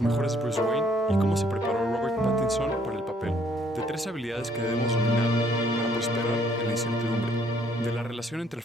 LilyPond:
<<
  \new Staff \with { instrumentName = "Violin section" } { \time 4/4 \key bes \major \tempo 4 = 111 r4 d''4 r4 d''4 | r4 c''4 r4 c''4 | d''1~ | d''1 | }
  \new Staff \with { instrumentName = "Violin section" } { \time 4/4 \key bes \major r4 bes'4 r4 bes'4 | r4 bes'4 r4 a'4 | bes'1~ | bes'1 | }
  \new Staff \with { instrumentName = "Viola section" } { \time 4/4 \key bes \major r4 f'4 r4 g'4 | r4 e'4 r4 f'4 | f'1~ | f'1 | }
  \new Staff \with { instrumentName = "Bassoon" } { \clef bass \time 4/4 \key bes \major d4 a4 g4 bes4 | a4 g4 ees4. r8 | d1~ | d1 | }
  \new Staff \with { instrumentName = "Cello section" } { \clef bass \time 4/4 \key bes \major bes,4 r4 g,4 r4 | c,4 r4 f,4 r4 | bes,1~ | bes,1 | }
>>